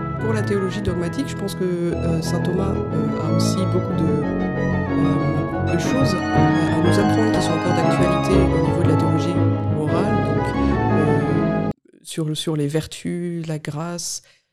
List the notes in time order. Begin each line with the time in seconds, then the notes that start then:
Already playing: C#2 C#3 B3 E4 G#4 B4 E5 G#5
0.01 A2
0.05 A3
0.10 E4
0.15 A3 F#4
0.19 A1 A2 C#4 B4 C#5 F#5
0.35 B2 E4 A4
0.39 A3
0.44 D#4
0.48 B1 B4
0.52 B2 A3 D#4 G#4 B4 A5
0.69 E3 F#4
0.74 G#3
0.78 E4
0.83 E2 B4
0.87 E1 E2 G#3 E4 G#5
1.74 E3
1.78 G#3
1.83 E4
1.87 E1 E2 G#3 E4 B4 E6
1.91 E3 G#3 B3 G#4 B4 E5
2.07 G#3 E4 G#4 B4
2.24 E1 E2 G#3 E4 G#4 B4 G#5 B5
2.41 G#3 E4 G#4 A4 B4 A5
2.57 E1 E2 G#3 E4 G#4 B4 E5 G#5
2.73 A2 G#3 E4 G#4 B4 G#5
2.77 A3
2.82 E4
2.86 A1 A2 A3 C#4 C#5
2.91 A1 A3 C#4 E4 A4 A5
3.07 A3 C#4 E4 A4 B4 B5
3.23 A1 A2 A3 C#4 E4 A4 C#5 C#6
3.39 A3 C#4 E4 A4 D#5 D#6
3.56 A1 A2 A3 C#4 E4 A4 C#5 C#6
3.72 F#2 A3 C#4 E4 A4 B4 B5
3.76 C#4
3.81 F#4
3.89 F#1 F#2 C#3 F#3 A3 C#4 F#4 A4 A5
4.06 A3 C#4 F#4 A4
4.22 F#1 F#2 A3 C#4 F#4 G#4 A4 D#5 G#5
4.38 A3 C#4 F#4 A4 F#5
4.53 F#1 F#2 A3 C#4 F#4 A4 B4 B5
4.69 F#2 A3 C#4 F#4 A4 A5
4.74 C#4
4.78 F#4
4.83 C#5 E5
4.87 F#1 F#2 E3 C#4 E4 F#4 A#4 C#5 A#5
5.03 E3 C#4 F#4 C#5 D#5 D#6
5.19 F#1 F#2 E3 C#4 F#4 C#5 C#6
5.35 E3 C#4 F#4 C#5
5.52 F#1 F#2 E3 C#4 F#4 C#5 F#5
5.67 F#2 E3 C#4 F#4 C#5 E5 E6
5.71 D#4
5.76 A4
5.80 D#5 D#6
5.84 F#1 F#2 D#3 F#3 A3 D#4 F#4 A4 D#5
6.01 F#1 F#2 D#3 C#4
6.18 F#5 F#6
6.34 F#1 F#2 D#3 D#4
6.51 G#5 G#6
6.66 F#1 F#2 G#2 D#3 D#4 A5 A6
6.71 D#4
6.75 G#4
6.80 G#1 G#3 D#4 G#4 C5
6.84 G#1 G#2 D#3 C4 C5 G#5 G#6
7.00 G#1 G#2 D#3 A3 F#5 F#6
7.15 D#5
7.33 G#1 G#2 D#3 C4 F#5 F#6
7.49 C5 D#5 D#6
7.64 G#1 G#2 C#3 D#3 C4 F#5 F#6
7.69 C#4
7.73 G#4
7.78 C#2 C#3 E3 C#4 C#5
7.82 C#2 C#3 C#4 E4 C#5 E5 E6
7.98 C#2 C#3 E3 B3 D#5 D#6
8.31 C#2 F#2 C#3 E3 C#4 C#5 C#6
8.36 C#4
8.41 F#4
8.45 C#5
8.49 F#3 F#4 A4 B4 B5
8.66 F#1 F#2 G#2 F#3 C#4 A4 A5
8.70 C#4
8.75 E4
8.79 G#1 C#4 E4 C#5 E5
8.83 G#1 G#2 E3 G#3 E4 A4 A5
9.00 G#1 G#2 E3 B3
9.18 G#4 G#5
9.35 G#1 G#2 E3 C#4
9.39 C4
9.44 D#4
9.48 C4 D#4 D#5
9.53 G#2 D#4 G#4
9.61 G#2
9.68 G#1 G#2 C#3 D#3 C4
9.74 G#2 C#4
9.78 E4
9.83 E1 E3 E4 G#4 C#5
9.87 E1 E4 C#5 E5, tam-tam
10.04 G#1 G#3 G#4 E5 G#5
10.37 B1 B3 B4 G#5 B5
10.55 C#2 C#4 F#4 C#5 G#5 C#6
10.72 A1 E3 A3 A4 F#5 A5
10.77 C#4
10.81 E4
10.86 G#3 G#4 C#5
10.90 G#1 G#4 E5 G#5
11.06 A1 A3 A4 F#5 A5
11.21 G#1 G#3 E4 G#4 E5 G#5
11.58 G#4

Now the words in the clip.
pour la théologie dogmatique, je pense que euh, saint Thomas euh, a aussi beaucoup de, de choses à nous apprendre qui sont encore d'actualité au niveau de la théologie morale, donc sur, sur les vertus, la grâce,